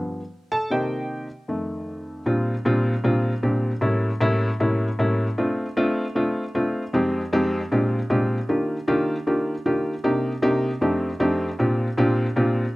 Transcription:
Already playing: G2 F3 B3
0.52 A4 A5
0.70 C3 D#3 A#3 G4 C5 D#5 G5
1.48 F2 D#3 A3
2.26 A#2 G3 C4 D4 F4
2.65 A#2 G3 C4 D4 F4
3.04 A#2 G3 C4 D4 F4
3.43 A#2 G3 C4 D4 G4
3.81 A2 G3 A#3 C#4 E4
4.20 A2 G3 A#3 C#4 E4
4.60 A2 G3 A#3 C#4 E4
4.99 A2 G3 A#3 C#4 E4
5.38 A3 C4 D4 F4
5.77 A3 C4 D4 F4
6.15 A3 C4 D4 F4
6.55 A3 C4 D4 F4
6.93 F2 G#3 C4 D#4 G4
7.33 F2 G#3 C4 D#4 G4
7.72 A#2 G#3 C4 D4 F4 G4
8.10 A#2 G#3 C4 D4 F4 G4
8.49 D#3 A#3 D4 F4 G4
8.88 D#3 A#3 D4 F4 G4
9.27 D#3 A#3 D4 F4 G4
9.66 D#3 A#3 D4 F4 G4
10.04 C3 A#3 D4 D#4 G4
10.42 C3 A#3 D4 D#4 G4
10.81 F2 A3 C4 D4 D#4 G4
11.20 F2 A3 C4 D4 D#4 G4
11.59 A#2 C4 D4 F4 G4
11.98 A#2 C4 D4 F4 G4
12.36 A#2 C4 D4 F4 G4

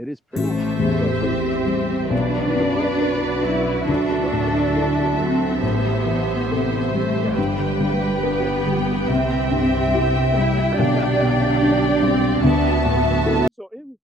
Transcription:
0.35 A1 A2 A3 G4 C5 E5, triangle
0.57 E3
0.79 E2 G3
1.01 E4
1.22 C4 E4 C5
1.44 E4
1.66 E3 G3
1.88 G3
2.10 B1 B2 D4 F#4 B4
2.14 D5
2.33 B3
2.55 F#2 F#3
2.77 D4
3.00 D4 B4
3.22 D4
3.44 F#3 B3 E4
3.66 F#3
3.88 D2 D3 D4 A4 E5
4.10 D4
4.33 A2 F#3
4.54 E4
4.76 E4 A4
4.98 E4
5.19 F#3 C4 D4
5.40 F#3
5.62 A1 A2 B3 G4 C5
5.84 E3
6.06 E3 G3
6.28 E4
6.50 C3 A4 C6
6.72 E4
6.93 E3 G3 A3
7.15 G3
7.37 G1 G2 G3 B4 G5
7.58 D3
7.80 D3 G3
8.01 G4
8.22 B3 D4 B4
8.45 G4
8.65 D3 G3
8.87 G3
9.08 C2 C3 C4 E5
9.30 C4
9.51 G2 G3
9.72 E4
9.94 E4 G4
10.15 E4
10.36 G3 C4 E4
10.57 G3
10.78 B1 D3 D4 G4 D5
10.99 B4
11.20 B2 G3
11.41 D4
11.61 D4 G4
11.82 D4
12.02 G3 C4
12.23 G3
12.43 D2 D3 B3 F#4 E5 A5
12.64 D4
12.84 A2 F#3
13.05 E4
13.25 B3 E4 A4

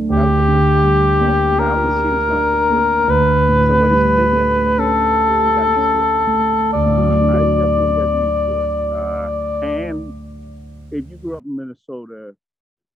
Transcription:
Already playing: A3 D4
0.10 D2 G4
0.48 D3
0.84 G3
1.21 A#3
1.58 D4 A#4
1.95 G4
2.32 D4
2.70 A#3
3.08 D2 B4
3.49 A2
3.90 G3
4.33 A3
4.78 C#4 A4
5.27 G4
5.76 C#4
6.27 A3
6.73 D2 D5
6.86 A2
6.98 F#3
7.09 A3
7.21 D4
7.33 F#4

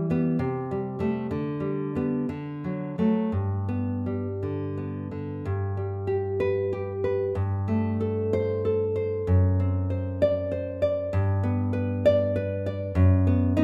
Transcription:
Already playing: E3
0.10 G3 B3
0.39 C3
0.71 G3
0.99 G3 A3
1.31 D3
1.60 G3
1.95 G3 B3
2.29 D3
2.64 F#3
2.98 F#3 A3
3.32 G2
3.69 B3
4.06 G3
4.43 D3
4.77 B3
5.11 D3
5.45 G2
5.77 G3
6.07 G4
6.40 B4
6.73 G4
7.04 B4
7.35 G2
7.68 A3
8.01 A4
8.33 C5
8.65 A4
8.96 C5
9.27 F#2
9.60 C4
9.90 C5
10.22 D5
10.52 C5
10.82 D5
11.13 G2
11.43 B3
11.73 B4
12.06 D5
12.36 B4
12.66 D5
12.95 F#2
13.27 B3
13.57 B3 D#4

